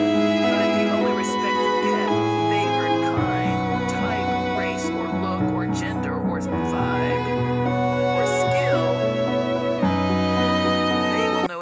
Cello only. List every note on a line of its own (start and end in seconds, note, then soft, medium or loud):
0.00 1.02 E4 medium
1.00 2.09 B4 medium
2.07 3.18 G#4 medium
3.16 5.95 F#4 medium
6.50 7.69 B3 medium
7.67 8.78 F#4 medium
8.76 9.82 E4 medium
9.83 11.45 D#4 medium
11.43 11.46 C#4 medium